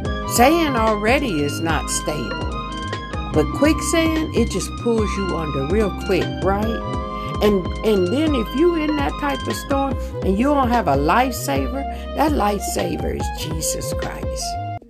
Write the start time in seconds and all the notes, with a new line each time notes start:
Already playing: C3
0.02 G#1 D#3 G#3 D#4 G#4 D6 G#6, kick, closed hi-hat
0.06 C5 D#5
0.25 C3 B5
0.36 G#1, kick, closed hi-hat
0.46 G#1 C6
0.67 D#3
0.77 G#1, kick, closed hi-hat
0.87 snare
1.08 G#1 C6, kick
1.18 closed hi-hat
1.28 F6, closed hi-hat
1.39 G#2, closed hi-hat
1.49 closed hi-hat
1.69 G#1 C6 D#6, kick, closed hi-hat
1.90 G6
2.00 closed hi-hat
2.10 F6
2.31 B5, cross-stick
2.41 G#1, kick, closed hi-hat
2.52 C6 D#6, closed hi-hat
2.72 G6, closed hi-hat
2.77 closed hi-hat
2.82 G#2, closed hi-hat
2.88 closed hi-hat
2.93 G#6, snare
2.98 G#1
3.13 G#1 G#5 D#6, kick, cross-stick, closed hi-hat
3.31 C2 C3 G3 C4 C6 D6, kick, closed hi-hat
3.35 D4 D#4
3.54 C3 B5
3.65 C2, kick, closed hi-hat
3.75 C2 C6
4.06 C2, kick, closed hi-hat
4.16 snare
4.26 G2
4.36 C2 C6, kick
4.47 closed hi-hat
4.57 D#6, closed hi-hat
4.67 closed hi-hat
4.78 C3, closed hi-hat
4.98 C2 C6 D6, kick, closed hi-hat
5.19 F6
5.29 closed hi-hat
5.39 D#6
5.60 G5
5.70 C2, kick, closed hi-hat
5.80 D6, closed hi-hat
6.01 F6, closed hi-hat
6.06 closed hi-hat
6.11 closed hi-hat
6.16 C3, closed hi-hat
6.21 C3 C4 D#4 D5 G6, snare
6.32 C2
6.42 D#2, kick, closed hi-hat
6.59 G#1 C3 G#3 D#4 G#4 D6 G#6, kick, closed hi-hat
6.64 C5 D#5
6.83 C3 B5
6.93 G#1, kick, closed hi-hat
7.04 G#1 C6
7.24 D#3
7.34 G#1, kick, closed hi-hat
7.45 snare
7.65 G#1 C6, kick
7.76 closed hi-hat
7.86 F6, closed hi-hat
7.96 G#2, closed hi-hat
8.06 closed hi-hat
8.27 G#1 C6 D#6, kick, closed hi-hat
8.48 G6
8.58 closed hi-hat
8.68 F6
8.89 B5, cross-stick
8.99 G#1, kick, closed hi-hat
9.09 C6 D#6, closed hi-hat
9.30 G6, closed hi-hat
9.35 closed hi-hat
9.40 G#2, closed hi-hat
9.45 closed hi-hat
9.50 G#6, snare
9.55 G#1
9.71 G#1 G#5 D#6, kick, cross-stick, closed hi-hat
9.91 C2 C5, kick
10.12 C3 B4
10.22 C2, kick
10.32 C2 C5
10.63 C2, kick
10.73 snare
10.84 G2
10.94 C2 C5, kick
11.15 D#5
11.35 C3
11.56 C2 D5, kick
11.76 F5
11.97 D#5
12.28 C2, kick
12.38 D5
12.59 F5
12.79 C3 G5, snare
12.89 C2
13.00 D#2, kick
13.20 G#1 G#5, kick
13.40 C3 B4
13.51 G#1, kick
13.61 G#1 C5
13.82 D#3
13.92 G#1, kick
14.02 snare
14.23 G#1 C5, kick
14.44 F5
14.54 G#2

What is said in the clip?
Sand already is not stable, but quicksand, it just pulls you under real quick, right? And and then if you in that type of storm and you don't have a lifesaver, that lifesaver is Jesus Christ.